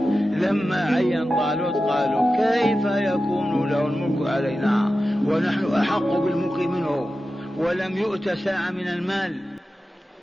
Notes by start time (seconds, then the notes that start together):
0.05 G#2
0.48 D#3
0.88 B3
1.31 G#5
1.73 G#4 E5
2.16 B3 F#5
2.62 C#2 G#5
3.08 G#2
3.54 C#3
4.07 E3
4.63 G#3
5.21 C#3
5.64 C#2
5.73 G#2
5.82 G#3 C#6
5.91 E4
6.00 C#5
6.09 G#5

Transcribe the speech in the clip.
لما عين طالوت قالوا كيف يكون له الملك علينا ونحن أحق بالملك منه ولم يؤت ساعة من المال؟